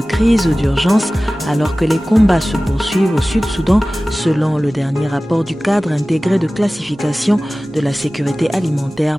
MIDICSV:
0, 0, Header, 1, 6, 480
1, 0, Start_track
1, 0, Tempo, 508475
1, 122, Time_signature, 4, 2, 24, 8
1, 8465, End_track
2, 0, Start_track
2, 0, Title_t, "Synth keys"
2, 0, Program_c, 0, 88
2, 119, Note_on_c, 0, 56, 87
2, 120, Note_on_c, 0, 63, 78
2, 120, Note_on_c, 0, 67, 94
2, 813, Note_off_c, 0, 56, 0
2, 813, Note_off_c, 0, 63, 0
2, 813, Note_off_c, 0, 67, 0
2, 840, Note_on_c, 0, 63, 84
2, 841, Note_on_c, 0, 56, 92
2, 841, Note_on_c, 0, 67, 104
2, 2013, Note_off_c, 0, 63, 0
2, 2014, Note_off_c, 0, 56, 0
2, 2014, Note_off_c, 0, 67, 0
2, 2037, Note_on_c, 0, 63, 86
2, 2037, Note_on_c, 0, 68, 97
2, 2038, Note_on_c, 0, 56, 91
2, 2732, Note_off_c, 0, 56, 0
2, 2732, Note_off_c, 0, 63, 0
2, 2732, Note_off_c, 0, 68, 0
2, 2755, Note_on_c, 0, 56, 97
2, 2756, Note_on_c, 0, 67, 108
2, 2757, Note_on_c, 0, 63, 86
2, 3931, Note_off_c, 0, 56, 0
2, 3931, Note_off_c, 0, 67, 0
2, 3932, Note_off_c, 0, 63, 0
2, 3954, Note_on_c, 0, 46, 73
2, 3954, Note_on_c, 0, 60, 72
2, 3956, Note_on_c, 0, 61, 71
2, 3956, Note_on_c, 0, 68, 89
2, 4650, Note_off_c, 0, 46, 0
2, 4650, Note_off_c, 0, 60, 0
2, 4651, Note_off_c, 0, 61, 0
2, 4651, Note_off_c, 0, 68, 0
2, 4676, Note_on_c, 0, 46, 85
2, 4677, Note_on_c, 0, 60, 73
2, 4677, Note_on_c, 0, 61, 79
2, 4677, Note_on_c, 0, 68, 96
2, 5851, Note_off_c, 0, 46, 0
2, 5852, Note_off_c, 0, 60, 0
2, 5852, Note_off_c, 0, 61, 0
2, 5852, Note_off_c, 0, 68, 0
2, 5877, Note_on_c, 0, 60, 69
2, 5878, Note_on_c, 0, 61, 71
2, 5878, Note_on_c, 0, 70, 86
2, 5879, Note_on_c, 0, 46, 79
2, 6572, Note_off_c, 0, 60, 0
2, 6572, Note_off_c, 0, 61, 0
2, 6572, Note_off_c, 0, 70, 0
2, 6573, Note_off_c, 0, 46, 0
2, 6597, Note_on_c, 0, 46, 84
2, 6598, Note_on_c, 0, 60, 79
2, 6598, Note_on_c, 0, 61, 80
2, 6598, Note_on_c, 0, 68, 88
2, 7772, Note_off_c, 0, 46, 0
2, 7772, Note_off_c, 0, 60, 0
2, 7772, Note_off_c, 0, 61, 0
2, 7772, Note_off_c, 0, 68, 0
2, 7801, Note_on_c, 0, 60, 72
2, 7802, Note_on_c, 0, 61, 70
2, 7803, Note_on_c, 0, 46, 80
2, 7803, Note_on_c, 0, 68, 84
2, 8465, Note_off_c, 0, 46, 0
2, 8465, Note_off_c, 0, 60, 0
2, 8465, Note_off_c, 0, 61, 0
2, 8465, Note_off_c, 0, 68, 0
2, 8465, End_track
3, 0, Start_track
3, 0, Title_t, "Kalimba"
3, 0, Program_c, 1, 108
3, 120, Note_on_c, 1, 58, 78
3, 234, Note_off_c, 1, 58, 0
3, 245, Note_on_c, 1, 58, 71
3, 308, Note_off_c, 1, 58, 0
3, 358, Note_on_c, 1, 68, 78
3, 473, Note_off_c, 1, 68, 0
3, 484, Note_on_c, 1, 53, 71
3, 588, Note_off_c, 1, 53, 0
3, 840, Note_on_c, 1, 68, 100
3, 909, Note_off_c, 1, 68, 0
3, 965, Note_on_c, 1, 60, 102
3, 1028, Note_off_c, 1, 60, 0
3, 1204, Note_on_c, 1, 58, 75
3, 1267, Note_off_c, 1, 58, 0
3, 1319, Note_on_c, 1, 70, 74
3, 1388, Note_off_c, 1, 70, 0
3, 1445, Note_on_c, 1, 60, 75
3, 1549, Note_off_c, 1, 60, 0
3, 1559, Note_on_c, 1, 68, 101
3, 1628, Note_off_c, 1, 68, 0
3, 1798, Note_on_c, 1, 68, 98
3, 1868, Note_off_c, 1, 68, 0
3, 2279, Note_on_c, 1, 56, 72
3, 2394, Note_off_c, 1, 56, 0
3, 2405, Note_on_c, 1, 58, 69
3, 2509, Note_off_c, 1, 58, 0
3, 2759, Note_on_c, 1, 68, 100
3, 2828, Note_off_c, 1, 68, 0
3, 3126, Note_on_c, 1, 60, 97
3, 3229, Note_off_c, 1, 60, 0
3, 3239, Note_on_c, 1, 65, 78
3, 3353, Note_off_c, 1, 65, 0
3, 3366, Note_on_c, 1, 58, 74
3, 3469, Note_off_c, 1, 58, 0
3, 3606, Note_on_c, 1, 58, 78
3, 3709, Note_off_c, 1, 58, 0
3, 3720, Note_on_c, 1, 68, 92
3, 3789, Note_off_c, 1, 68, 0
3, 3959, Note_on_c, 1, 58, 72
3, 4073, Note_off_c, 1, 58, 0
3, 4084, Note_on_c, 1, 58, 63
3, 4147, Note_off_c, 1, 58, 0
3, 4200, Note_on_c, 1, 68, 69
3, 4314, Note_off_c, 1, 68, 0
3, 4325, Note_on_c, 1, 53, 60
3, 4429, Note_off_c, 1, 53, 0
3, 4680, Note_on_c, 1, 68, 87
3, 4749, Note_off_c, 1, 68, 0
3, 4807, Note_on_c, 1, 61, 88
3, 4869, Note_off_c, 1, 61, 0
3, 5046, Note_on_c, 1, 58, 65
3, 5108, Note_off_c, 1, 58, 0
3, 5162, Note_on_c, 1, 70, 64
3, 5230, Note_off_c, 1, 70, 0
3, 5287, Note_on_c, 1, 61, 64
3, 5390, Note_off_c, 1, 61, 0
3, 5400, Note_on_c, 1, 68, 85
3, 5469, Note_off_c, 1, 68, 0
3, 5639, Note_on_c, 1, 68, 83
3, 5708, Note_off_c, 1, 68, 0
3, 6122, Note_on_c, 1, 56, 70
3, 6235, Note_off_c, 1, 56, 0
3, 6249, Note_on_c, 1, 58, 64
3, 6351, Note_off_c, 1, 58, 0
3, 6603, Note_on_c, 1, 68, 93
3, 6670, Note_off_c, 1, 68, 0
3, 6968, Note_on_c, 1, 61, 91
3, 7070, Note_off_c, 1, 61, 0
3, 7083, Note_on_c, 1, 65, 67
3, 7195, Note_off_c, 1, 65, 0
3, 7210, Note_on_c, 1, 58, 67
3, 7311, Note_off_c, 1, 58, 0
3, 7448, Note_on_c, 1, 58, 70
3, 7550, Note_off_c, 1, 58, 0
3, 7562, Note_on_c, 1, 68, 86
3, 7630, Note_off_c, 1, 68, 0
3, 7802, Note_on_c, 1, 58, 73
3, 7915, Note_off_c, 1, 58, 0
3, 7927, Note_on_c, 1, 58, 61
3, 7989, Note_off_c, 1, 58, 0
3, 8042, Note_on_c, 1, 68, 67
3, 8155, Note_off_c, 1, 68, 0
3, 8168, Note_on_c, 1, 53, 64
3, 8270, Note_off_c, 1, 53, 0
3, 8465, End_track
4, 0, Start_track
4, 0, Title_t, "Analog synth pad"
4, 0, Program_c, 2, 89
4, 0, Note_on_c, 2, 51, 82
4, 0, Note_on_c, 2, 56, 73
4, 0, Note_on_c, 2, 60, 78
4, 0, Note_on_c, 2, 65, 94
4, 3921, Note_off_c, 2, 56, 0
4, 3922, Note_off_c, 2, 60, 0
4, 3923, Note_off_c, 2, 51, 0
4, 3924, Note_off_c, 2, 65, 0
4, 3953, Note_on_c, 2, 49, 81
4, 3954, Note_on_c, 2, 58, 71
4, 3954, Note_on_c, 2, 65, 88
4, 3956, Note_on_c, 2, 56, 70
4, 7760, Note_off_c, 2, 58, 0
4, 7805, Note_on_c, 2, 72, 74
4, 8465, Note_off_c, 2, 49, 0
4, 8465, Note_off_c, 2, 56, 0
4, 8465, Note_off_c, 2, 65, 0
4, 8465, Note_off_c, 2, 72, 0
4, 8465, End_track
5, 0, Start_track
5, 0, Title_t, "Detuned saw bass"
5, 0, Program_c, 3, 39
5, 119, Note_on_c, 3, 29, 98
5, 653, Note_off_c, 3, 29, 0
5, 2040, Note_on_c, 3, 29, 93
5, 2573, Note_off_c, 3, 29, 0
5, 3000, Note_on_c, 3, 29, 86
5, 3838, Note_off_c, 3, 29, 0
5, 3844, Note_on_c, 3, 36, 82
5, 3918, Note_off_c, 3, 36, 0
5, 8465, End_track
6, 0, Start_track
6, 0, Title_t, "Drums"
6, 12, Note_on_c, 9, 82, 37
6, 106, Note_off_c, 9, 82, 0
6, 120, Note_on_c, 9, 36, 117
6, 126, Note_on_c, 9, 37, 74
6, 126, Note_on_c, 9, 82, 47
6, 215, Note_off_c, 9, 36, 0
6, 220, Note_off_c, 9, 37, 0
6, 221, Note_off_c, 9, 82, 0
6, 252, Note_on_c, 9, 82, 24
6, 346, Note_off_c, 9, 82, 0
6, 364, Note_on_c, 9, 37, 90
6, 364, Note_on_c, 9, 46, 89
6, 365, Note_on_c, 9, 82, 86
6, 459, Note_off_c, 9, 37, 0
6, 459, Note_off_c, 9, 46, 0
6, 459, Note_off_c, 9, 82, 0
6, 485, Note_on_c, 9, 64, 102
6, 491, Note_on_c, 9, 82, 35
6, 580, Note_off_c, 9, 64, 0
6, 585, Note_off_c, 9, 82, 0
6, 600, Note_on_c, 9, 36, 113
6, 604, Note_on_c, 9, 82, 43
6, 695, Note_off_c, 9, 36, 0
6, 699, Note_off_c, 9, 82, 0
6, 730, Note_on_c, 9, 37, 92
6, 730, Note_on_c, 9, 82, 25
6, 824, Note_off_c, 9, 37, 0
6, 824, Note_off_c, 9, 82, 0
6, 839, Note_on_c, 9, 63, 92
6, 844, Note_on_c, 9, 46, 79
6, 844, Note_on_c, 9, 82, 87
6, 934, Note_off_c, 9, 63, 0
6, 938, Note_off_c, 9, 46, 0
6, 938, Note_off_c, 9, 82, 0
6, 971, Note_on_c, 9, 37, 74
6, 971, Note_on_c, 9, 82, 36
6, 1065, Note_off_c, 9, 37, 0
6, 1065, Note_off_c, 9, 82, 0
6, 1080, Note_on_c, 9, 36, 110
6, 1083, Note_on_c, 9, 82, 48
6, 1174, Note_off_c, 9, 36, 0
6, 1177, Note_off_c, 9, 82, 0
6, 1209, Note_on_c, 9, 37, 90
6, 1209, Note_on_c, 9, 82, 24
6, 1304, Note_off_c, 9, 37, 0
6, 1304, Note_off_c, 9, 82, 0
6, 1321, Note_on_c, 9, 63, 66
6, 1323, Note_on_c, 9, 46, 92
6, 1324, Note_on_c, 9, 82, 86
6, 1327, Note_on_c, 9, 64, 86
6, 1415, Note_off_c, 9, 63, 0
6, 1418, Note_off_c, 9, 46, 0
6, 1418, Note_off_c, 9, 82, 0
6, 1422, Note_off_c, 9, 64, 0
6, 1449, Note_on_c, 9, 82, 37
6, 1450, Note_on_c, 9, 63, 56
6, 1544, Note_off_c, 9, 63, 0
6, 1544, Note_off_c, 9, 82, 0
6, 1560, Note_on_c, 9, 36, 107
6, 1560, Note_on_c, 9, 37, 73
6, 1561, Note_on_c, 9, 82, 49
6, 1655, Note_off_c, 9, 36, 0
6, 1655, Note_off_c, 9, 37, 0
6, 1655, Note_off_c, 9, 82, 0
6, 1685, Note_on_c, 9, 82, 27
6, 1779, Note_off_c, 9, 82, 0
6, 1799, Note_on_c, 9, 37, 91
6, 1799, Note_on_c, 9, 46, 82
6, 1799, Note_on_c, 9, 82, 91
6, 1800, Note_on_c, 9, 64, 92
6, 1893, Note_off_c, 9, 37, 0
6, 1893, Note_off_c, 9, 46, 0
6, 1893, Note_off_c, 9, 82, 0
6, 1895, Note_off_c, 9, 64, 0
6, 1926, Note_on_c, 9, 82, 36
6, 2020, Note_off_c, 9, 82, 0
6, 2037, Note_on_c, 9, 82, 50
6, 2040, Note_on_c, 9, 36, 112
6, 2042, Note_on_c, 9, 64, 82
6, 2132, Note_off_c, 9, 82, 0
6, 2134, Note_off_c, 9, 36, 0
6, 2136, Note_off_c, 9, 64, 0
6, 2164, Note_on_c, 9, 37, 91
6, 2164, Note_on_c, 9, 82, 24
6, 2258, Note_off_c, 9, 37, 0
6, 2258, Note_off_c, 9, 82, 0
6, 2278, Note_on_c, 9, 46, 92
6, 2278, Note_on_c, 9, 82, 89
6, 2372, Note_off_c, 9, 46, 0
6, 2372, Note_off_c, 9, 82, 0
6, 2403, Note_on_c, 9, 37, 81
6, 2404, Note_on_c, 9, 82, 37
6, 2408, Note_on_c, 9, 64, 106
6, 2498, Note_off_c, 9, 37, 0
6, 2498, Note_off_c, 9, 82, 0
6, 2503, Note_off_c, 9, 64, 0
6, 2517, Note_on_c, 9, 82, 45
6, 2520, Note_on_c, 9, 36, 115
6, 2611, Note_off_c, 9, 82, 0
6, 2614, Note_off_c, 9, 36, 0
6, 2644, Note_on_c, 9, 37, 94
6, 2645, Note_on_c, 9, 82, 26
6, 2739, Note_off_c, 9, 37, 0
6, 2739, Note_off_c, 9, 82, 0
6, 2757, Note_on_c, 9, 46, 83
6, 2757, Note_on_c, 9, 82, 87
6, 2760, Note_on_c, 9, 63, 90
6, 2851, Note_off_c, 9, 46, 0
6, 2851, Note_off_c, 9, 82, 0
6, 2855, Note_off_c, 9, 63, 0
6, 2885, Note_on_c, 9, 82, 36
6, 2979, Note_off_c, 9, 82, 0
6, 2997, Note_on_c, 9, 37, 77
6, 2997, Note_on_c, 9, 63, 58
6, 2997, Note_on_c, 9, 82, 46
6, 3000, Note_on_c, 9, 36, 117
6, 3092, Note_off_c, 9, 37, 0
6, 3092, Note_off_c, 9, 63, 0
6, 3092, Note_off_c, 9, 82, 0
6, 3094, Note_off_c, 9, 36, 0
6, 3123, Note_on_c, 9, 82, 25
6, 3217, Note_off_c, 9, 82, 0
6, 3236, Note_on_c, 9, 37, 93
6, 3236, Note_on_c, 9, 46, 94
6, 3236, Note_on_c, 9, 82, 85
6, 3237, Note_on_c, 9, 63, 57
6, 3240, Note_on_c, 9, 36, 60
6, 3330, Note_off_c, 9, 37, 0
6, 3330, Note_off_c, 9, 46, 0
6, 3331, Note_off_c, 9, 63, 0
6, 3331, Note_off_c, 9, 82, 0
6, 3334, Note_off_c, 9, 36, 0
6, 3362, Note_on_c, 9, 63, 55
6, 3364, Note_on_c, 9, 82, 37
6, 3457, Note_off_c, 9, 63, 0
6, 3458, Note_off_c, 9, 82, 0
6, 3477, Note_on_c, 9, 82, 48
6, 3479, Note_on_c, 9, 36, 107
6, 3571, Note_off_c, 9, 82, 0
6, 3574, Note_off_c, 9, 36, 0
6, 3603, Note_on_c, 9, 37, 100
6, 3603, Note_on_c, 9, 82, 28
6, 3697, Note_off_c, 9, 37, 0
6, 3697, Note_off_c, 9, 82, 0
6, 3717, Note_on_c, 9, 46, 84
6, 3717, Note_on_c, 9, 82, 90
6, 3721, Note_on_c, 9, 63, 61
6, 3811, Note_off_c, 9, 46, 0
6, 3811, Note_off_c, 9, 82, 0
6, 3815, Note_off_c, 9, 63, 0
6, 3842, Note_on_c, 9, 37, 80
6, 3842, Note_on_c, 9, 82, 37
6, 3936, Note_off_c, 9, 37, 0
6, 3936, Note_off_c, 9, 82, 0
6, 3957, Note_on_c, 9, 82, 44
6, 4052, Note_off_c, 9, 82, 0
6, 4085, Note_on_c, 9, 82, 21
6, 4179, Note_off_c, 9, 82, 0
6, 4196, Note_on_c, 9, 82, 82
6, 4291, Note_off_c, 9, 82, 0
6, 4325, Note_on_c, 9, 82, 33
6, 4419, Note_off_c, 9, 82, 0
6, 4438, Note_on_c, 9, 82, 42
6, 4532, Note_off_c, 9, 82, 0
6, 4566, Note_on_c, 9, 82, 23
6, 4660, Note_off_c, 9, 82, 0
6, 4678, Note_on_c, 9, 82, 81
6, 4772, Note_off_c, 9, 82, 0
6, 4803, Note_on_c, 9, 82, 34
6, 4898, Note_off_c, 9, 82, 0
6, 4917, Note_on_c, 9, 82, 46
6, 5012, Note_off_c, 9, 82, 0
6, 5044, Note_on_c, 9, 82, 24
6, 5138, Note_off_c, 9, 82, 0
6, 5158, Note_on_c, 9, 82, 84
6, 5252, Note_off_c, 9, 82, 0
6, 5286, Note_on_c, 9, 82, 35
6, 5380, Note_off_c, 9, 82, 0
6, 5401, Note_on_c, 9, 82, 46
6, 5495, Note_off_c, 9, 82, 0
6, 5528, Note_on_c, 9, 82, 25
6, 5622, Note_off_c, 9, 82, 0
6, 5642, Note_on_c, 9, 82, 83
6, 5736, Note_off_c, 9, 82, 0
6, 5769, Note_on_c, 9, 82, 34
6, 5863, Note_off_c, 9, 82, 0
6, 5882, Note_on_c, 9, 82, 43
6, 5976, Note_off_c, 9, 82, 0
6, 6008, Note_on_c, 9, 82, 23
6, 6102, Note_off_c, 9, 82, 0
6, 6122, Note_on_c, 9, 82, 83
6, 6217, Note_off_c, 9, 82, 0
6, 6248, Note_on_c, 9, 82, 35
6, 6342, Note_off_c, 9, 82, 0
6, 6361, Note_on_c, 9, 82, 43
6, 6456, Note_off_c, 9, 82, 0
6, 6488, Note_on_c, 9, 82, 25
6, 6582, Note_off_c, 9, 82, 0
6, 6601, Note_on_c, 9, 82, 87
6, 6695, Note_off_c, 9, 82, 0
6, 6728, Note_on_c, 9, 82, 34
6, 6822, Note_off_c, 9, 82, 0
6, 6842, Note_on_c, 9, 82, 49
6, 6937, Note_off_c, 9, 82, 0
6, 6968, Note_on_c, 9, 82, 24
6, 7063, Note_off_c, 9, 82, 0
6, 7082, Note_on_c, 9, 82, 87
6, 7176, Note_off_c, 9, 82, 0
6, 7208, Note_on_c, 9, 82, 36
6, 7302, Note_off_c, 9, 82, 0
6, 7322, Note_on_c, 9, 82, 47
6, 7416, Note_off_c, 9, 82, 0
6, 7450, Note_on_c, 9, 82, 26
6, 7545, Note_off_c, 9, 82, 0
6, 7564, Note_on_c, 9, 82, 86
6, 7658, Note_off_c, 9, 82, 0
6, 7691, Note_on_c, 9, 82, 36
6, 7785, Note_off_c, 9, 82, 0
6, 7805, Note_on_c, 9, 82, 50
6, 7900, Note_off_c, 9, 82, 0
6, 7931, Note_on_c, 9, 82, 23
6, 8025, Note_off_c, 9, 82, 0
6, 8045, Note_on_c, 9, 82, 88
6, 8140, Note_off_c, 9, 82, 0
6, 8169, Note_on_c, 9, 82, 36
6, 8263, Note_off_c, 9, 82, 0
6, 8283, Note_on_c, 9, 82, 44
6, 8378, Note_off_c, 9, 82, 0
6, 8409, Note_on_c, 9, 82, 25
6, 8465, Note_off_c, 9, 82, 0
6, 8465, End_track
0, 0, End_of_file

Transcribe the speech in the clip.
crise ou d'urgence, alors que les combats se poursuivent au Sud-Soudan, selon le dernier rapport du cadre intégré de classification de la sécurité alimentaire